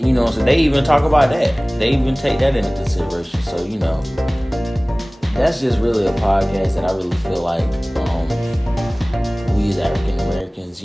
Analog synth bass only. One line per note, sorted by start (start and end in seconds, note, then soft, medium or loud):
0.03 0.37 C2 loud
0.40 0.72 C2 medium
0.74 1.08 A#1 medium
1.10 1.19 A#1 medium
1.21 1.31 A#1 loud
1.58 1.90 A#1 loud
1.92 2.26 G1 loud
2.28 2.61 G1 medium
2.63 2.97 G1 medium
2.99 3.08 G1 loud
3.47 3.55 G1 medium
3.81 4.15 C2 loud
4.18 4.50 C2 medium
4.52 4.86 A#1 medium
4.88 4.97 A#1 loud
5.36 5.44 A#1 loud
5.70 6.04 G1 loud
6.07 6.39 G1 medium
6.41 6.75 G1 loud
6.77 6.86 G1 loud
7.25 7.33 G1 medium
7.59 7.93 C2 medium
7.95 8.28 C2 loud
8.30 8.64 A#1 loud
8.66 8.75 A#1 loud
8.77 8.87 A#1 loud
9.13 9.46 A#1 loud
9.48 9.82 G1 loud
9.84 10.17 G1 loud
10.19 10.40 G1 loud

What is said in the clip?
you know, so they even talk about that. They even take that into consideration. So you know, that's just really a podcast that I really feel like um, we as African Americans,